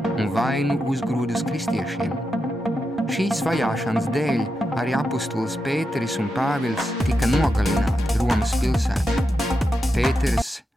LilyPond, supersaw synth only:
\new Staff \with { instrumentName = "Supersaw synth" } { \time 4/4 \key bes \minor \tempo 4 = 138 <f des' bes'>1~ | <f des' bes'>1 | <f des' bes'>1~ | <f des' bes'>1 |
r8. <f des' bes'>16 r8 <f des' bes'>16 r2 r16 | r8. <f des' bes'>16 r8 <f des' bes'>16 r2 r16 | }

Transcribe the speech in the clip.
un vainu uzgrūda uz kristiešiem. Šīs vajāšanas dēļ arī apustulis Pēteris un Pāvils tika nogalināti Romas pilsētā. Pēteris